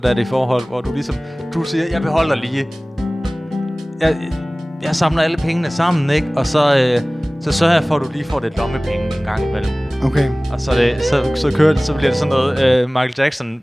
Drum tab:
HH |xxxxxxxx|xxxxxxxx|xxxxxxxx|xxxxxxxx|
SD |--r---r-|r---r--r|--r---r-|r---r--r|
BD |o--oo--o|o--oo--o|o--oo--o|o--oo--o|

HH |xxxxxxxx|xxxxxxxx|
SD |--r---r-|r---r--r|
BD |o--oo--o|o--oo--o|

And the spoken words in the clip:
daddy forhold, hvor du ligesom, du siger, jeg beholder lige, jeg, jeg samler alle pengene sammen, ikke? Og så, øh, så sørger jeg for, at du lige får lidt lommepenge en gang imellem. Okay. Og så, det, så, så, kører det, så bliver det sådan noget øh, Michael Jackson